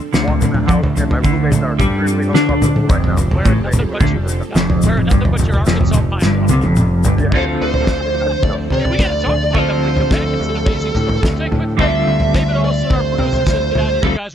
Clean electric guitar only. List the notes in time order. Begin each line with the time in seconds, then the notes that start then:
0.13 D3
0.68 F3
0.81 D3
0.96 D3
1.23 D3
1.51 D3
1.79 G3
2.35 D4
2.91 F2
3.17 F2
3.32 F2
3.45 A2
3.59 F2
4.00 D3
4.14 F2
4.55 F2
5.11 G2
5.26 F2
5.39 F2
5.67 F2
5.95 F2
6.24 G2
6.51 C3
6.65 F2
7.06 G2
7.33 D3 C4 F4 A4
9.53 D3 C4 F4 A4
11.77 D3 G3 C4 F4 A4
14.02 D3 G3 C4 F4 A4